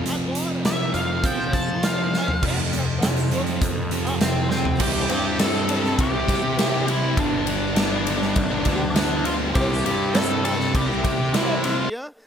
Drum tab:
CC |----------------|x---------------|x---------------|----------------|
RD |----------------|----------------|--x-x-x-x-x-x-x-|x-x-x-x-x-x-x-x-|
HH |x-x-x-x-x-x-x---|--x-xxxxx-xxx---|----------------|----------------|
SD |----o-------o-o-|----o-------o-o-|----o--o----o---|----o--o----o---|
FT |---------------o|---------------o|----------------|----------------|
BD |--------o-o-----|o-------o-------|o-------o-o-----|o-------o-o-----|

CC |----------------|
RD |x-x-x-x-x-x-x-x-|
HH |----------------|
SD |----o--o----o---|
FT |----------------|
BD |o-------o-o-----|